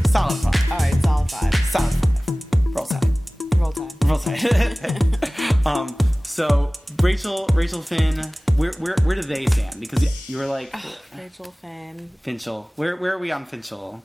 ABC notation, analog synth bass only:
X:1
M:4/4
L:1/16
Q:1/4=121
K:Clyd
V:1 name="Analog synth bass" clef=bass
z E,,, z E,,, z2 E,,, E,,, z E,,, z E,,, z2 E,,, E,,, | z16 | z16 | z16 |
z16 | z16 | z16 |]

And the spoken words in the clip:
solid five. Alright, solid five. Solid five. Roll Tide. Roll time. Roll Tide. um, so Rachel, Rachel Finn, where where where do they stand? Because you were like Rachel Finn. Finchel. Where where are we on Finchel?